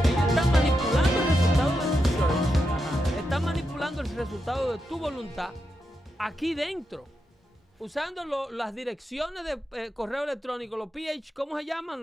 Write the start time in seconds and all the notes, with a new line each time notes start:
Already playing: F#3 F4 G#4 A#4
0.04 F#3, muted clean electric guitar stroke, kick, snare, closed hi-hat, shaker
0.17 F#1 G#3 A#3 F4 G#4, shaker
0.28 A#1 A#3 F4 A#4, open hi-hat, high conga, low conga, shaker
0.42 C2, muted clean electric guitar stroke, closed hi-hat, shaker
0.54 C#2 C#3 F3 C4 D#4 F4 C5, kick, closed hi-hat, shaker
0.68 shaker
0.78 C#3 C#4 D#4 F4 C#5, open hi-hat
0.92 C#2 F3 C4 D#4 F4 C5, closed hi-hat, high conga, shaker
1.04 C4 D#4 F4 C5, kick, snare, closed hi-hat, muted conga, shaker
1.17 F3 C4 D#4, muted clean electric guitar stroke, shaker
1.29 F2 C#3, muted clean electric guitar stroke, open hi-hat, muted conga, high conga, low conga
1.42 F3 C4 D#4 F4 C5, closed hi-hat, shaker
1.55 C#3, kick, closed hi-hat, low conga, shaker
1.67 D#4 F4 C#5, shaker
1.79 F3 C4 D#4, muted clean electric guitar stroke, open hi-hat, muted conga
1.92 C#2, muted clean electric guitar stroke, closed hi-hat, shaker
2.04 muted clean electric guitar stroke, kick, snare, closed hi-hat, muted conga, shaker
2.17 C#2 D#4 F4 C5, shaker
2.28 A#1 F3 C4 D#4 F4 C#5, open hi-hat, high conga, low conga
2.42 C2, muted clean electric guitar stroke, closed hi-hat, shaker
2.54 C#2 F3 C4 D#4 F4 C5, kick, closed hi-hat, shaker
2.68 shaker
2.78 C#3 D#4 F4 C#5, open hi-hat
2.92 C#2 F3 C4 D#4 F4 C5, closed hi-hat, high conga, shaker
3.04 D#4 F4 C5, kick, snare, closed hi-hat, muted conga, shaker
3.18 F3 C4 D#4, muted clean electric guitar stroke, shaker
3.30 F2 C#3, muted clean electric guitar stroke, open hi-hat, muted conga, high conga, low conga
3.43 F3 C4 D#4 F4 C5, closed hi-hat, shaker
3.54 C#3, muted clean electric guitar stroke, kick, closed hi-hat, muted conga, low conga, shaker
3.68 D#4 F4 C#5, shaker
3.80 F3 C4 D#4, muted clean electric guitar stroke, open hi-hat
3.93 C#2, muted clean electric guitar stroke, closed hi-hat, shaker
4.05 C#3, muted clean electric guitar stroke, kick, snare, closed hi-hat, shaker
4.18 C#2 F3 C4 D#4 F4 C5, shaker
4.29 F#1 F#3 A#3 F4 G#4 A#4, open hi-hat, high conga, low conga
4.43 F1, muted clean electric guitar stroke, closed hi-hat, shaker
4.55 F#1 G#3 A#3 F4 G#4 A#4, kick, closed hi-hat, shaker
4.68 shaker
4.79 F#3 A#3 C4 F4 A#4 C5, open hi-hat, muted conga
4.92 F#1 G#3 A#3 F4 G#4, closed hi-hat, high conga, shaker
5.04 A#3 F4 G#4 A#4, kick, snare, closed hi-hat, shaker
5.17 G#3 A#3 F4, muted clean electric guitar stroke, shaker
5.30 A#1 F#3, muted clean electric guitar stroke, open hi-hat, high conga, low conga
5.43 G#3 A#3 F4 G#4, closed hi-hat, shaker
5.55 F#2, muted clean electric guitar stroke, kick, closed hi-hat, muted conga, low conga, shaker
5.68 A#3 F4 A#4, shaker
5.80 G#3 A#3 F4, muted clean electric guitar stroke, open hi-hat, muted conga
5.93 F#1, muted clean electric guitar stroke, closed hi-hat, shaker
6.06 muted clean electric guitar stroke, kick, snare, closed hi-hat, muted conga, shaker
6.18 F#1 A#3 F4 G#4, shaker
6.30 F#1 G#3 A#3 F4 A#4, open hi-hat, muted conga, high conga, low conga
6.43 F1, muted clean electric guitar stroke, closed hi-hat, shaker
6.55 F#1 G#3 A#3 F4 G#4, kick, closed hi-hat, shaker
6.69 shaker
6.79 F#3 A#3 F4 A#4, open hi-hat, shaker
6.93 F#1 G#3 A#3 F4 G#4, closed hi-hat, high conga, shaker
7.05 A#3 F4 G#4, kick, snare, closed hi-hat, shaker
7.17 G#3 A#3 F4, muted clean electric guitar stroke, shaker
7.29 A#1 F#3, muted clean electric guitar stroke, open hi-hat, muted conga, high conga, low conga, shaker
7.43 G#3 A#3 F4 G#4, closed hi-hat, shaker
7.55 F#2, muted clean electric guitar stroke, kick, closed hi-hat, muted conga, low conga, shaker
7.68 A#3 F4 A#4, shaker
7.79 G#3 A#3 F4, muted clean electric guitar stroke, open hi-hat, muted conga, shaker
7.92 F#1, muted clean electric guitar stroke, closed hi-hat, shaker
8.05 F#3, muted clean electric guitar stroke, kick, snare, closed hi-hat, shaker
8.18 F1 G#3 A#3 F4 G#4, shaker
8.29 F#1 A#3 F4 A#4, open hi-hat, muted conga, high conga, low conga, shaker
8.43 F1, muted clean electric guitar stroke, closed hi-hat, shaker